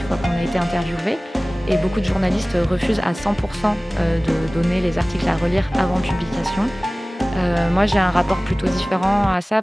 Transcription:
Already playing: sub bass G1, clean electric guitar G3
0.10 snare
0.24 sub bass D1, clean electric guitar A#3, felt piano F5, kick, ride
0.45 snare
0.61 clean electric guitar F3, ride
0.82 ride
0.98 clean electric guitar D4, ride
1.34 sub bass G1, clean electric guitar F3, snare, ride
1.70 clean electric guitar G2, felt piano D#5, ride
2.08 sub bass G1, clean electric guitar G3, kick, ride
2.30 snare
2.44 clean electric guitar A#3, ride
2.64 kick
2.81 clean electric guitar F3, snare, ride
3.17 sub bass D1, clean electric guitar D4, ride
3.38 kick
3.54 clean electric guitar F3, ride
3.90 sub bass A#1, clean electric guitar G2, ride
4.27 sub bass F1, clean electric guitar G3, snare, ride
4.48 ride
4.63 clean electric guitar A#3, ride
5.00 sub bass G1, clean electric guitar F3, kick, ride
5.22 snare
5.37 clean electric guitar D4, ride
5.58 kick
5.72 clean electric guitar F3, felt piano G5, snare, ride
5.95 snare
6.09 sub bass D1, clean electric guitar A3, felt piano A#5, kick, ride
6.32 snare
6.46 clean electric guitar G3, felt piano A#5, ride
6.68 ride
6.83 clean electric guitar A#3, felt piano A5, ride
7.19 sub bass G1, clean electric guitar F3, felt piano G5, snare, ride
7.56 clean electric guitar D4, felt piano G5, ride
7.92 sub bass G1, clean electric guitar E3, felt piano A#5, kick, ride
8.15 snare
8.29 clean electric guitar A3, felt piano C6, ride
8.50 kick
8.66 clean electric guitar G3, snare, ride
9.03 sub bass D1, clean electric guitar A#3, ride
9.24 kick

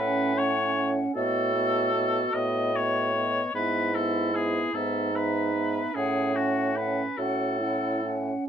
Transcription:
Already playing: bassoon A2, french horn C#4, clarinet C#4, oboe B4
0.00 flute F#5
0.37 french horn C#4, oboe C#5, flute F#5
0.76 french horn C#4, flute F#5
1.15 bassoon A2, french horn B3, clarinet F#4, oboe A4, flute D#5
1.55 french horn B3, flute D#5
1.95 french horn B3, flute D#5
2.34 bassoon A2, french horn B3, oboe D#5, flute D#5
2.75 french horn B3, oboe C#5, flute D#5
3.15 french horn B3, flute D#5
3.55 bassoon G#2, french horn B3, clarinet E4, oboe B4, flute E5
3.95 french horn B3, oboe A4, flute E5
4.35 french horn B3, oboe G#4, flute E5
4.74 bassoon G#2, french horn B3, clarinet D#4, oboe A4, flute E5
5.14 french horn B3, oboe B4, flute E5
5.55 french horn B3, flute E5
5.94 bassoon A2, clarinet C#4, french horn C#4, oboe G#4, flute F#5
6.36 french horn C#4, oboe F#4, flute F#5
6.76 french horn C#4, oboe B4, flute F#5
7.17 bassoon A2, french horn C#4, clarinet F#4, oboe A4, flute F#5
7.61 french horn C#4, clarinet E4, flute F#5
8.04 french horn C#4, clarinet C#4, flute F#5

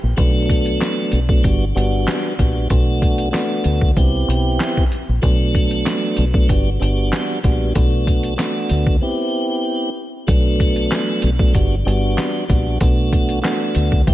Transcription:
0.03 fingered electric bass A#1
0.17 fingered electric bass B1, tonewheel organ F#3 A3 B3 D4, kick, closed hi-hat
0.50 kick, closed hi-hat
0.66 closed hi-hat
0.81 snare, clap, closed hi-hat
1.12 fingered electric bass B1, closed hi-hat
1.29 tonewheel organ F#3 A3 B3 D4, kick
1.43 fingered electric bass G1, tonewheel organ G3 B3 D4 F#4, kick, closed hi-hat
1.75 fingered electric bass G1, tonewheel organ G3 B3 D4 F#4, closed hi-hat
2.08 snare, clap, closed hi-hat
2.38 fingered electric bass A#1, tonewheel organ G3 B3 D4 F#4, kick, closed hi-hat
2.70 fingered electric bass B1, tonewheel organ A3 B3 D4 F#4, kick, closed hi-hat
3.02 kick, closed hi-hat
3.18 closed hi-hat
3.31 tonewheel organ A3 B3 D4 F#4, snare, clap
3.35 closed hi-hat
3.64 fingered electric bass D2, closed hi-hat
3.81 kick
3.96 fingered electric bass C2, tonewheel organ B3 C4 E4 G4, kick, closed hi-hat
4.28 fingered electric bass B1, closed hi-hat
4.60 snare, clap, closed hi-hat
4.77 kick
4.92 closed hi-hat
5.09 fingered electric bass A#1
5.22 fingered electric bass B1, tonewheel organ F#3 A3 B3 D4, kick, closed hi-hat
5.55 kick, closed hi-hat
5.71 closed hi-hat
5.86 snare, clap, closed hi-hat
6.17 fingered electric bass B1, closed hi-hat
6.34 tonewheel organ F#3 A3 B3 D4, kick
6.48 fingered electric bass G1, tonewheel organ G3 B3 D4 F#4, kick, closed hi-hat
6.80 fingered electric bass G1, tonewheel organ G3 B3 D4 F#4, closed hi-hat
7.13 snare, clap, closed hi-hat
7.43 fingered electric bass A#1, tonewheel organ G3 B3 D4 F#4, kick, closed hi-hat
7.75 fingered electric bass B1, tonewheel organ A3 B3 D4 F#4, kick, closed hi-hat
8.07 kick, closed hi-hat
8.23 closed hi-hat
8.36 tonewheel organ A3 B3 D4 F#4, snare, clap, closed hi-hat
8.69 fingered electric bass D2, closed hi-hat
8.87 kick
9.01 tonewheel organ B3 C4 E4 G4
10.27 fingered electric bass B1, tonewheel organ F#3 A3 B3 D4, kick, closed hi-hat
10.60 kick, closed hi-hat
10.76 closed hi-hat
10.92 snare, clap, closed hi-hat
11.22 fingered electric bass B1, closed hi-hat
11.39 tonewheel organ F#3 A3 B3 D4, kick
11.54 fingered electric bass G1, tonewheel organ G3 B3 D4 F#4, kick, closed hi-hat
11.85 fingered electric bass G1, tonewheel organ G3 B3 D4 F#4, closed hi-hat
12.18 snare, clap, closed hi-hat
12.48 fingered electric bass A#1, tonewheel organ G3 B3 D4 F#4, kick, closed hi-hat
12.80 fingered electric bass B1, tonewheel organ A3 B3 D4 F#4, kick, closed hi-hat
13.13 kick, closed hi-hat
13.29 closed hi-hat
13.42 tonewheel organ A3 B3 D4 F#4, snare, clap, closed hi-hat
13.75 fingered electric bass D2, closed hi-hat
13.92 kick
14.07 fingered electric bass C2, tonewheel organ B3 C4 E4 G4, kick, closed hi-hat

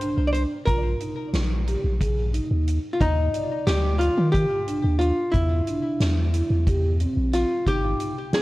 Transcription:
Already playing: hollow-body jazz guitar C5
0.00 vibraphone D4, closed hi-hat
0.17 sub bass C2
0.27 hollow-body jazz guitar D5
0.33 hollow-body jazz guitar C5, closed hi-hat
0.66 sub bass A#1, vibraphone F4, hollow-body jazz guitar A#4, kick, closed hi-hat
1.00 vibraphone D#4, closed hi-hat
1.34 sub bass A#1, snare, closed hi-hat
1.67 vibraphone G4, closed hi-hat
1.84 sub bass A#1
2.00 vibraphone G#4, kick, closed hi-hat
2.33 vibraphone D#4, closed hi-hat
2.51 sub bass D#2
2.67 closed hi-hat
2.93 hollow-body jazz guitar F4
3.00 sub bass D#2, vibraphone D#4, hollow-body jazz guitar D#4, kick, closed hi-hat
3.33 vibraphone D5, closed hi-hat
3.67 sub bass D2, hollow-body jazz guitar G4, snare, closed hi-hat
3.99 hollow-body jazz guitar F4, vibraphone F4, closed hi-hat
4.17 sub bass D#3
4.32 hollow-body jazz guitar G4, vibraphone G4, kick, closed hi-hat
4.67 vibraphone D4, closed hi-hat
4.84 sub bass D#2
4.99 hollow-body jazz guitar F4, closed hi-hat
5.32 sub bass E2, hollow-body jazz guitar E4, vibraphone E4, kick, closed hi-hat
5.67 vibraphone D4, closed hi-hat
6.00 sub bass E2, snare, closed hi-hat
6.34 vibraphone E4, closed hi-hat
6.50 sub bass E2
6.67 vibraphone G4, kick, closed hi-hat
7.00 vibraphone C4, closed hi-hat
7.17 sub bass A#1
7.33 hollow-body jazz guitar F4, snare, closed hi-hat
7.66 sub bass G#1, vibraphone D#4, hollow-body jazz guitar G4, kick, closed hi-hat
8.00 closed hi-hat
8.33 vibraphone C4, hollow-body jazz guitar G#4, snare, closed hi-hat

